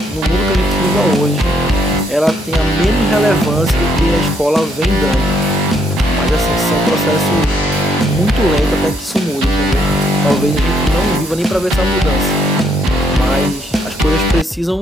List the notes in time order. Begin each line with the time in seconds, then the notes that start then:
0.26 G2 G3 D4 G4, kick, open hi-hat
0.54 G1 G2 D3 G3, kick, open hi-hat
0.84 open hi-hat
1.11 G1 G2 D3, snare, open hi-hat
1.40 F1 F2 C3 F3, kick, open hi-hat
1.69 G1 G2 D3 G3, kick, open hi-hat
1.85 snare
1.99 open hi-hat
2.27 snare, open hi-hat
2.55 G2 G3 D4 G4, kick
2.84 G1 G2 D3 G3, kick, open hi-hat
3.13 open hi-hat
3.40 G1 G2 D3, snare, open hi-hat
3.69 F1 F2 C3 F3, kick, open hi-hat
3.98 G1 G2 D3 G3, kick, open hi-hat
4.14 snare
4.27 open hi-hat
4.56 snare, open hi-hat
4.85 G2 G3 D4 G4, kick
5.12 G1 G2 D3 G3, kick, open hi-hat
5.42 open hi-hat
5.71 G1 G2 D3, snare, open hi-hat
6.00 F1 F2 C3 F3, kick, open hi-hat
6.28 A#1 A#2 F3 A#3, kick, open hi-hat
6.57 open hi-hat
6.86 G1 G2 D3 G3, snare, open hi-hat
7.14 open hi-hat
7.42 G1 G2 D3 G3, kick, crash
7.72 open hi-hat
8.00 G1 G2 D3, snare, open hi-hat
8.29 F1 F2 C3 F3, kick
8.57 G1 G2 D3 G3, kick, open hi-hat
8.87 open hi-hat
9.15 snare, open hi-hat
9.43 G2 G3 D4 G4, kick, open hi-hat
9.72 G1 G2 D3 G3, kick, open hi-hat
10.01 open hi-hat
10.29 G1 G2 D3, snare, open hi-hat
10.58 F1 F2 C3 F3, kick, open hi-hat
10.86 G1 G2 D3 G3, kick, open hi-hat
11.02 snare
11.15 open hi-hat
11.44 snare, open hi-hat
11.72 G2 G3 D4 G4, kick, open hi-hat
12.01 G1 G2 D3 G3, kick, open hi-hat
12.30 open hi-hat
12.58 G1 G2 D3, snare, open hi-hat
12.86 F1 F2 C3 F3, kick
13.14 G1 G2 D3 G3, kick, open hi-hat
13.45 open hi-hat
13.73 snare, open hi-hat
14.00 G2 G3 D4 G4, kick, open hi-hat
14.30 G1 G2 D3 G3, kick, open hi-hat